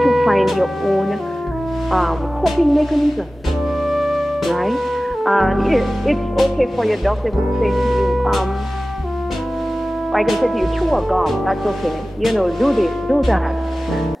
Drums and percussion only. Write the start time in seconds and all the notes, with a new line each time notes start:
0.47 brush sweep, snare, hi-hat pedal
1.46 brush sweep
2.46 brush sweep, snare, hi-hat pedal
3.44 brush sweep, snare
4.42 brush sweep, snare, hi-hat pedal
5.40 brush sweep
6.38 brush sweep, snare, hi-hat pedal
7.35 brush sweep
8.33 brush sweep, snare, hi-hat pedal
9.30 brush sweep, snare
10.28 brush sweep, snare, hi-hat pedal
11.26 brush sweep, snare
12.24 brush sweep, snare, hi-hat pedal
13.23 brush sweep, snare